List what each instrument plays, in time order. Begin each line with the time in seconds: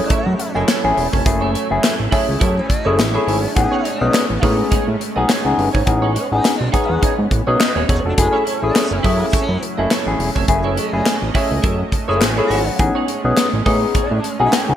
Already playing: analog synth pad F#3 A3 C#4 E4, tine electric piano A3 C#4 E4 G#4
0.10 analog synth bass F#2, clean electric guitar E4 A4 C#5, kick, closed hi-hat
0.26 analog synth bass F#2, muted clean electric guitar stroke
0.39 muted clean electric guitar stroke, closed hi-hat
0.55 analog synth bass F#1, tine electric piano A3 C#4 E4 G#4, clean electric guitar E4 A4 D#5
0.67 clean electric guitar E4 A4 C#5, snare, clap, closed hi-hat
0.84 analog synth bass A1, tine electric piano A3 C#4 E4 G#4, muted clean electric guitar stroke
0.97 analog synth bass E1, muted clean electric guitar stroke, open hi-hat
1.13 analog synth bass F1, clean electric guitar E4 A4 C#5, kick
1.26 analog synth bass F#1, tine electric piano A3 C#4 E4 G#4, analog synth pad E4, muted clean electric guitar stroke, kick, closed hi-hat
1.41 clean electric guitar E4 A4 C#5
1.54 clean electric guitar E4 A4 C#5, closed hi-hat
1.70 analog synth bass F#1, tine electric piano A3 C#4 E4 G#4, muted clean electric guitar stroke
1.84 snare, clap, closed hi-hat
1.99 analog synth bass A1, muted clean electric guitar stroke
2.11 tine electric piano A3 C#4 E4 G#4, clean electric guitar E4 A4 C#5, kick, open hi-hat
2.28 analog synth bass C#2, muted clean electric guitar stroke
2.40 analog synth bass F#2, clean electric guitar E4 A4 C#5, kick, closed hi-hat
2.56 muted clean electric guitar stroke
2.69 muted clean electric guitar stroke, kick, closed hi-hat
2.85 analog synth bass F#1, tine electric piano A3 C#4 E4 G#4, clean electric guitar E4 A4 C#5
2.98 analog synth bass A1, tine electric piano E5, muted clean electric guitar stroke, snare, clap, closed hi-hat
3.14 tine electric piano A3 C#4 E4 G#4, clean electric guitar E4 A4 C#5
3.27 analog synth bass G#1, clean electric guitar E4 A4 C#5, open hi-hat
3.43 muted clean electric guitar stroke
3.55 analog synth bass A1, analog synth pad G#3 A3, tine electric piano B3 C#4 D#4 G#4, muted clean electric guitar stroke, kick, closed hi-hat
3.72 clean electric guitar D#4 G#4 C#5
3.84 clean electric guitar D#4 G#4 C#5, closed hi-hat
4.00 analog synth bass B1, tine electric piano B3 C#4 D#4 G#4, muted clean electric guitar stroke
4.14 snare, clap, closed hi-hat
4.29 analog synth bass A1, muted clean electric guitar stroke
4.42 analog synth bass A2, tine electric piano B3 C#4 D#4 G#4, clean electric guitar D#4 G#4 C#5, kick, open hi-hat
4.58 muted clean electric guitar stroke
4.71 analog synth bass A2, clean electric guitar D#4 G#4 C#5, kick, closed hi-hat
4.87 analog synth bass A2, muted clean electric guitar stroke
5.00 muted clean electric guitar stroke, closed hi-hat
5.16 analog synth bass B1, tine electric piano B3 C#4 D#4 G#4, clean electric guitar D#4 G#4 D#5
5.28 clean electric guitar D#4 G#4 C#5, snare, clap, closed hi-hat
5.45 analog synth bass C#2, tine electric piano B3 C#4 D#4 G#4, muted clean electric guitar stroke
5.57 analog synth bass G1, muted clean electric guitar stroke, open hi-hat
5.73 analog synth bass G#1, clean electric guitar D#4 G#4 C#5, kick
5.86 analog synth bass A1, tine electric piano B3 C#4 D#4 G#4, analog synth pad B3, muted clean electric guitar stroke, kick, closed hi-hat
6.02 clean electric guitar D#4 G#4 C#5
6.15 clean electric guitar D#4 G#4 C#5, closed hi-hat
6.31 analog synth bass A1, tine electric piano B3 C#4 D#4 G#4, muted clean electric guitar stroke
6.45 snare, clap, closed hi-hat
6.60 analog synth bass B1, muted clean electric guitar stroke
6.72 tine electric piano B3 C#4 D#4 G#4, clean electric guitar D#4 G#4 C#5, kick, closed hi-hat
6.89 analog synth bass E2, muted clean electric guitar stroke
7.02 clean electric guitar D#4 G#4 C#5, kick, closed hi-hat
7.18 analog synth bass G#2, muted clean electric guitar stroke
7.31 analog synth bass A1, muted clean electric guitar stroke, kick, closed hi-hat
7.47 analog synth bass B1, tine electric piano B3 C#4 D#4 G#4, clean electric guitar D#4 G#4 C#5
7.59 tine electric piano B4 D#5, muted clean electric guitar stroke, snare, clap, closed hi-hat
7.75 analog synth bass D#1, clean electric guitar D#4 G#4 C#5
7.88 analog synth bass E1, clean electric guitar D#4 G#4 C#5, tine electric piano A4 C#5, kick, closed hi-hat
8.04 analog synth bass F1, tine electric piano F#4 A4, muted clean electric guitar stroke
8.17 analog synth bass F#1, analog synth pad F#3 A3 C#4 E4, tine electric piano A3 C#4 E4 G#4, muted clean electric guitar stroke, kick, closed hi-hat
8.33 clean electric guitar E4 A4 C#5
8.46 clean electric guitar E4 A4 C#5, closed hi-hat
8.62 analog synth bass A1, tine electric piano A3 C#4 E4 G#4, muted clean electric guitar stroke
8.76 snare, clap, closed hi-hat
8.91 analog synth bass F#1, muted clean electric guitar stroke
9.03 analog synth bass F#2, tine electric piano A3 C#4 E4 G#4, clean electric guitar E4 A4 C#5, kick, open hi-hat
9.20 muted clean electric guitar stroke
9.32 analog synth bass F#2, clean electric guitar E4 A4 C#5, kick, closed hi-hat
9.49 analog synth bass F#2, muted clean electric guitar stroke
9.62 muted clean electric guitar stroke, closed hi-hat
9.77 analog synth bass F#1, tine electric piano A3 C#4 E4 G#4, clean electric guitar E4 A4 D#5
9.90 clean electric guitar E4 A4 C#5, snare, clap, closed hi-hat
10.07 analog synth bass A1, tine electric piano A3 C#4 E4 G#4, muted clean electric guitar stroke
10.19 analog synth bass E1, muted clean electric guitar stroke, open hi-hat
10.35 analog synth bass F1, clean electric guitar E4 A4 C#5, kick
10.48 analog synth bass F#1, tine electric piano A3 C#4 E4 G#4, analog synth pad D#5, muted clean electric guitar stroke, kick, closed hi-hat
10.64 clean electric guitar E4 A4 C#5
10.77 clean electric guitar E4 A4 C#5, closed hi-hat
10.93 analog synth bass F#1, tine electric piano A3 C#4 E4 G#4, muted clean electric guitar stroke
11.06 snare, clap, closed hi-hat
11.22 analog synth bass A1, muted clean electric guitar stroke
11.34 tine electric piano A3 C#4 E4 G#4, clean electric guitar E4 A4 C#5, kick, open hi-hat
11.50 analog synth bass C#2, muted clean electric guitar stroke
11.62 analog synth bass F#2, clean electric guitar E4 A4 C#5, kick, closed hi-hat
11.79 muted clean electric guitar stroke
11.92 tine electric piano A5, muted clean electric guitar stroke, kick, closed hi-hat
12.08 analog synth bass F#1, tine electric piano A3 C#4 E4 G#4, clean electric guitar E4 A4 C#5
12.21 analog synth bass A1, tine electric piano G#5, muted clean electric guitar stroke, snare, clap, closed hi-hat
12.37 tine electric piano A3 C#4 E4 G#4, clean electric guitar E4 A4 C#5
12.50 analog synth bass G#1, clean electric guitar E4 A4 C#5, tine electric piano F#5, open hi-hat
12.67 muted clean electric guitar stroke
12.79 analog synth bass A1, analog synth pad G#3 A3 C#4, tine electric piano B3 C#4 D#4 G#4, muted clean electric guitar stroke, kick, closed hi-hat
12.95 clean electric guitar D#4 G#4 C#5
13.08 clean electric guitar D#4 G#4 C#5, closed hi-hat
13.24 analog synth bass B1, tine electric piano B3 C#4 D#4 G#4, muted clean electric guitar stroke
13.37 snare, clap, closed hi-hat
13.53 analog synth bass A1, muted clean electric guitar stroke
13.65 analog synth bass A2, tine electric piano B3 C#4 D#4 G#4, clean electric guitar D#4 G#4 C#5, kick, open hi-hat
13.82 muted clean electric guitar stroke
13.95 analog synth bass A2, clean electric guitar D#4 G#4 C#5, kick, closed hi-hat
14.11 analog synth bass A2, muted clean electric guitar stroke
14.24 muted clean electric guitar stroke, closed hi-hat
14.39 analog synth bass B1, tine electric piano B3 C#4 D#4 G#4, clean electric guitar D#4 G#4 D#5
14.52 clean electric guitar D#4 G#4 C#5, snare, clap, closed hi-hat
14.69 analog synth bass C#2, tine electric piano B3 C#4 D#4 G#4, muted clean electric guitar stroke